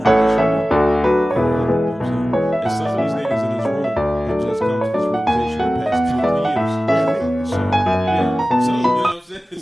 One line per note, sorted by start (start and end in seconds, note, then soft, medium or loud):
0.05 0.32 A1 medium
0.05 0.32 A2 medium
0.05 0.36 A4 medium
0.05 0.36 C#5 medium
0.05 0.38 F#5 loud
0.38 0.55 E3 medium
0.38 0.55 A3 medium
0.38 0.56 C#4 medium
0.38 0.69 A4 medium
0.38 0.68 C#5 medium
0.38 0.70 E5 medium
0.71 0.98 D2 medium
0.71 0.98 D3 medium
0.71 1.01 F#4 medium
0.71 1.01 A4 medium
0.71 1.03 D5 medium
1.04 1.21 F#3 soft
1.04 1.21 A3 soft
1.04 1.28 D4 medium
1.04 1.28 F#4 medium
1.04 1.29 B4 medium
1.31 1.36 C#5 medium
1.35 1.63 E1 medium
1.35 1.63 E2 medium
1.35 2.49 E4 medium
1.35 2.49 G#4 medium
1.35 2.52 B4 medium
1.68 1.86 E3 soft
1.68 1.86 G#3 medium
1.68 1.86 B3 medium
2.00 2.28 B1 medium
2.00 2.27 B2 medium
2.33 2.50 E3 soft
2.33 2.51 G#3 soft
2.33 2.51 B3 soft
2.33 2.52 C#5 medium
2.52 2.65 E5 medium
2.65 2.93 A2 medium
2.65 2.85 F#5 medium
2.86 2.98 D5 medium
2.97 3.15 E3 soft
2.97 3.15 A3 soft
2.97 3.16 C#4 soft
2.97 3.24 E5 medium
3.25 3.30 C#5 medium
3.31 3.58 A2 medium
3.31 3.56 E5 medium
3.59 3.64 D5 medium
3.65 3.82 G3 soft
3.65 3.82 A3 soft
3.65 3.82 C#4 soft
3.65 3.84 C#5 medium
3.84 3.96 E5 medium
3.96 4.23 D2 medium
3.96 4.28 D5 medium
4.29 4.46 F#3 soft
4.29 4.46 A3 soft
4.29 4.47 D4 soft
4.29 4.48 D5 medium
4.48 4.60 A4 medium
4.61 4.88 A2 soft
4.61 4.81 B4 medium
4.81 4.93 C#5 medium
4.94 5.11 F#3 soft
4.94 5.12 A3 soft
4.94 5.12 D4 soft
4.94 5.13 D5 medium
5.14 5.26 F#5 medium
5.27 5.54 D#2 medium
5.27 5.59 G#5 medium
5.59 5.76 F#3 soft
5.59 5.77 A3 soft
5.59 5.77 C4 soft
5.59 5.85 F#5 medium
5.86 5.91 D#5 medium
5.91 6.19 E2 medium
5.91 6.18 F#5 medium
6.18 6.41 E3 soft
6.18 6.24 E5 medium
6.23 6.41 G#3 soft
6.23 6.41 B3 soft
6.23 6.43 D5 medium
6.45 6.57 F#5 medium
6.56 6.83 A2 medium
6.56 6.87 E5 medium
6.88 7.06 E3 soft
6.88 7.07 A3 soft
6.88 7.06 C#4 medium
6.88 7.08 E5 medium
7.08 7.41 C#5 medium
7.20 7.48 E2 medium
7.52 7.79 G1 medium
7.52 7.79 G2 medium
7.73 8.06 G#5 medium
7.86 8.14 F#2 medium
8.08 8.39 F#5 medium
8.18 8.36 E3 soft
8.18 8.37 A#3 soft
8.18 8.37 C#4 medium
8.39 8.51 A#5 medium
8.50 8.78 B2 medium
8.50 8.84 A5 medium
8.84 9.02 F#3 soft
8.84 9.02 B3 soft
8.84 9.03 D#4 soft
8.84 9.04 B5 medium
9.05 9.12 D#6 medium